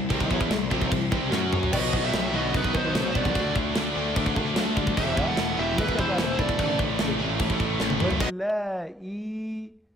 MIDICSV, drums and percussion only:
0, 0, Header, 1, 2, 480
1, 0, Start_track
1, 0, Tempo, 404858
1, 123, Time_signature, 4, 2, 24, 8
1, 9854, End_track
2, 0, Start_track
2, 0, Title_t, "Drums"
2, 122, Note_on_c, 9, 36, 102
2, 122, Note_on_c, 9, 49, 60
2, 240, Note_off_c, 9, 36, 0
2, 240, Note_off_c, 9, 49, 0
2, 243, Note_on_c, 9, 36, 87
2, 361, Note_off_c, 9, 36, 0
2, 363, Note_on_c, 9, 36, 89
2, 482, Note_off_c, 9, 36, 0
2, 482, Note_on_c, 9, 36, 97
2, 600, Note_off_c, 9, 36, 0
2, 602, Note_on_c, 9, 49, 63
2, 603, Note_on_c, 9, 38, 116
2, 720, Note_off_c, 9, 49, 0
2, 721, Note_off_c, 9, 38, 0
2, 846, Note_on_c, 9, 36, 79
2, 964, Note_off_c, 9, 36, 0
2, 966, Note_on_c, 9, 36, 80
2, 1085, Note_off_c, 9, 36, 0
2, 1087, Note_on_c, 9, 36, 100
2, 1090, Note_on_c, 9, 49, 58
2, 1205, Note_off_c, 9, 36, 0
2, 1209, Note_off_c, 9, 49, 0
2, 1328, Note_on_c, 9, 36, 88
2, 1446, Note_off_c, 9, 36, 0
2, 1567, Note_on_c, 9, 38, 72
2, 1686, Note_off_c, 9, 38, 0
2, 1809, Note_on_c, 9, 45, 99
2, 1927, Note_off_c, 9, 45, 0
2, 1933, Note_on_c, 9, 43, 96
2, 2049, Note_on_c, 9, 52, 61
2, 2049, Note_on_c, 9, 57, 126
2, 2052, Note_off_c, 9, 43, 0
2, 2052, Note_on_c, 9, 36, 108
2, 2168, Note_off_c, 9, 52, 0
2, 2168, Note_off_c, 9, 57, 0
2, 2171, Note_off_c, 9, 36, 0
2, 2292, Note_on_c, 9, 36, 88
2, 2411, Note_off_c, 9, 36, 0
2, 2531, Note_on_c, 9, 52, 62
2, 2532, Note_on_c, 9, 38, 110
2, 2650, Note_off_c, 9, 52, 0
2, 2651, Note_off_c, 9, 38, 0
2, 3015, Note_on_c, 9, 52, 69
2, 3017, Note_on_c, 9, 36, 112
2, 3133, Note_off_c, 9, 52, 0
2, 3135, Note_off_c, 9, 36, 0
2, 3135, Note_on_c, 9, 36, 87
2, 3254, Note_off_c, 9, 36, 0
2, 3256, Note_on_c, 9, 36, 91
2, 3374, Note_off_c, 9, 36, 0
2, 3499, Note_on_c, 9, 52, 65
2, 3500, Note_on_c, 9, 38, 127
2, 3618, Note_off_c, 9, 52, 0
2, 3619, Note_off_c, 9, 38, 0
2, 3737, Note_on_c, 9, 36, 89
2, 3856, Note_off_c, 9, 36, 0
2, 3856, Note_on_c, 9, 36, 94
2, 3975, Note_off_c, 9, 36, 0
2, 3976, Note_on_c, 9, 36, 98
2, 3976, Note_on_c, 9, 52, 58
2, 4094, Note_off_c, 9, 36, 0
2, 4095, Note_off_c, 9, 52, 0
2, 4216, Note_on_c, 9, 36, 94
2, 4334, Note_off_c, 9, 36, 0
2, 4451, Note_on_c, 9, 52, 61
2, 4452, Note_on_c, 9, 38, 113
2, 4570, Note_off_c, 9, 52, 0
2, 4571, Note_off_c, 9, 38, 0
2, 4932, Note_on_c, 9, 52, 68
2, 4935, Note_on_c, 9, 36, 117
2, 5051, Note_off_c, 9, 52, 0
2, 5054, Note_off_c, 9, 36, 0
2, 5054, Note_on_c, 9, 36, 94
2, 5172, Note_off_c, 9, 36, 0
2, 5174, Note_on_c, 9, 36, 84
2, 5292, Note_off_c, 9, 36, 0
2, 5407, Note_on_c, 9, 52, 72
2, 5408, Note_on_c, 9, 38, 113
2, 5525, Note_off_c, 9, 52, 0
2, 5527, Note_off_c, 9, 38, 0
2, 5653, Note_on_c, 9, 36, 86
2, 5771, Note_off_c, 9, 36, 0
2, 5774, Note_on_c, 9, 36, 97
2, 5893, Note_off_c, 9, 36, 0
2, 5893, Note_on_c, 9, 52, 67
2, 5895, Note_on_c, 9, 36, 95
2, 6011, Note_off_c, 9, 52, 0
2, 6013, Note_off_c, 9, 36, 0
2, 6134, Note_on_c, 9, 36, 95
2, 6253, Note_off_c, 9, 36, 0
2, 6369, Note_on_c, 9, 52, 60
2, 6371, Note_on_c, 9, 38, 105
2, 6488, Note_off_c, 9, 52, 0
2, 6489, Note_off_c, 9, 38, 0
2, 6857, Note_on_c, 9, 36, 122
2, 6858, Note_on_c, 9, 52, 72
2, 6975, Note_off_c, 9, 36, 0
2, 6977, Note_off_c, 9, 52, 0
2, 6977, Note_on_c, 9, 36, 85
2, 7096, Note_off_c, 9, 36, 0
2, 7098, Note_on_c, 9, 36, 86
2, 7216, Note_off_c, 9, 36, 0
2, 7331, Note_on_c, 9, 52, 67
2, 7332, Note_on_c, 9, 38, 127
2, 7449, Note_off_c, 9, 52, 0
2, 7450, Note_off_c, 9, 38, 0
2, 7574, Note_on_c, 9, 36, 92
2, 7692, Note_off_c, 9, 36, 0
2, 7692, Note_on_c, 9, 36, 90
2, 7811, Note_off_c, 9, 36, 0
2, 7811, Note_on_c, 9, 52, 62
2, 7813, Note_on_c, 9, 36, 100
2, 7930, Note_off_c, 9, 52, 0
2, 7932, Note_off_c, 9, 36, 0
2, 8052, Note_on_c, 9, 36, 86
2, 8171, Note_off_c, 9, 36, 0
2, 8286, Note_on_c, 9, 52, 57
2, 8287, Note_on_c, 9, 38, 106
2, 8405, Note_off_c, 9, 52, 0
2, 8406, Note_off_c, 9, 38, 0
2, 8767, Note_on_c, 9, 52, 65
2, 8771, Note_on_c, 9, 36, 116
2, 8885, Note_off_c, 9, 52, 0
2, 8889, Note_off_c, 9, 36, 0
2, 8890, Note_on_c, 9, 36, 87
2, 9009, Note_off_c, 9, 36, 0
2, 9010, Note_on_c, 9, 36, 88
2, 9128, Note_off_c, 9, 36, 0
2, 9247, Note_on_c, 9, 38, 77
2, 9366, Note_off_c, 9, 38, 0
2, 9367, Note_on_c, 9, 48, 73
2, 9486, Note_off_c, 9, 48, 0
2, 9488, Note_on_c, 9, 45, 96
2, 9606, Note_off_c, 9, 45, 0
2, 9610, Note_on_c, 9, 43, 102
2, 9726, Note_on_c, 9, 49, 95
2, 9726, Note_on_c, 9, 52, 63
2, 9727, Note_on_c, 9, 36, 102
2, 9728, Note_off_c, 9, 43, 0
2, 9844, Note_off_c, 9, 49, 0
2, 9844, Note_off_c, 9, 52, 0
2, 9845, Note_off_c, 9, 36, 0
2, 9854, End_track
0, 0, End_of_file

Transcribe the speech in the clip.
menopoz dönemine girmiş aybaşı olmayan kadınların boşanınca ne kadar bekleyeceklerini anlatıyor. وَاللَّائِي